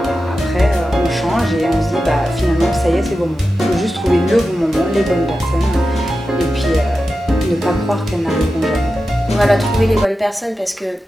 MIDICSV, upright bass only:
0, 0, Header, 1, 3, 480
1, 0, Start_track
1, 0, Key_signature, -5, "minor"
1, 0, Tempo, 334635
1, 63, Time_signature, 3, 2, 24, 8
1, 14413, End_track
2, 0, Start_track
2, 0, Title_t, "Upright bass"
2, 0, Program_c, 0, 32
2, 57, Note_on_c, 0, 41, 89
2, 526, Note_off_c, 0, 41, 0
2, 546, Note_on_c, 0, 36, 100
2, 1010, Note_off_c, 0, 36, 0
2, 1034, Note_on_c, 0, 37, 95
2, 1495, Note_off_c, 0, 37, 0
2, 1509, Note_on_c, 0, 34, 87
2, 1972, Note_off_c, 0, 34, 0
2, 1987, Note_on_c, 0, 30, 103
2, 2262, Note_off_c, 0, 30, 0
2, 2466, Note_on_c, 0, 32, 91
2, 2742, Note_off_c, 0, 32, 0
2, 2945, Note_on_c, 0, 34, 89
2, 3410, Note_off_c, 0, 34, 0
2, 3421, Note_on_c, 0, 36, 97
2, 3888, Note_off_c, 0, 36, 0
2, 3904, Note_on_c, 0, 37, 93
2, 4370, Note_off_c, 0, 37, 0
2, 4390, Note_on_c, 0, 39, 85
2, 4853, Note_off_c, 0, 39, 0
2, 4862, Note_on_c, 0, 43, 92
2, 5329, Note_off_c, 0, 43, 0
2, 5340, Note_on_c, 0, 42, 91
2, 5808, Note_off_c, 0, 42, 0
2, 5824, Note_on_c, 0, 41, 89
2, 6290, Note_off_c, 0, 41, 0
2, 6299, Note_on_c, 0, 39, 100
2, 6579, Note_off_c, 0, 39, 0
2, 6779, Note_on_c, 0, 37, 97
2, 7248, Note_off_c, 0, 37, 0
2, 7270, Note_on_c, 0, 34, 90
2, 7733, Note_off_c, 0, 34, 0
2, 7750, Note_on_c, 0, 36, 103
2, 8213, Note_off_c, 0, 36, 0
2, 8231, Note_on_c, 0, 37, 96
2, 8694, Note_off_c, 0, 37, 0
2, 8708, Note_on_c, 0, 34, 96
2, 9172, Note_off_c, 0, 34, 0
2, 9187, Note_on_c, 0, 36, 98
2, 9652, Note_off_c, 0, 36, 0
2, 9666, Note_on_c, 0, 37, 99
2, 10131, Note_off_c, 0, 37, 0
2, 10151, Note_on_c, 0, 41, 90
2, 10614, Note_off_c, 0, 41, 0
2, 10631, Note_on_c, 0, 42, 96
2, 11094, Note_off_c, 0, 42, 0
2, 11106, Note_on_c, 0, 44, 98
2, 11571, Note_off_c, 0, 44, 0
2, 11589, Note_on_c, 0, 41, 95
2, 12053, Note_off_c, 0, 41, 0
2, 12069, Note_on_c, 0, 39, 107
2, 12533, Note_off_c, 0, 39, 0
2, 12542, Note_on_c, 0, 36, 99
2, 12694, Note_off_c, 0, 36, 0
2, 12694, Note_on_c, 0, 33, 63
2, 12849, Note_off_c, 0, 33, 0
2, 12858, Note_on_c, 0, 29, 70
2, 13010, Note_off_c, 0, 29, 0
2, 13027, Note_on_c, 0, 34, 98
2, 13492, Note_off_c, 0, 34, 0
2, 13501, Note_on_c, 0, 32, 94
2, 13969, Note_off_c, 0, 32, 0
2, 13978, Note_on_c, 0, 30, 100
2, 14413, Note_off_c, 0, 30, 0
2, 14413, End_track
3, 0, Start_track
3, 0, Title_t, "Muted upright bass strokes"
3, 2281, Note_on_c, 9, 29, 43
3, 2424, Note_off_c, 9, 29, 0
3, 2758, Note_on_c, 9, 29, 42
3, 2901, Note_off_c, 9, 29, 0
3, 6613, Note_on_c, 9, 29, 47
3, 6756, Note_off_c, 9, 29, 0
3, 14413, End_track
0, 0, End_of_file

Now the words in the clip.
après euh, on change et on se dit bah, finalement ça y est c'est bon moment. Il faut juste trouver le bon moment, les bonnes personnes et puis euh, ne pas croire qu'elles n'arriveront jamais. La trouver les bonnes personnes parce que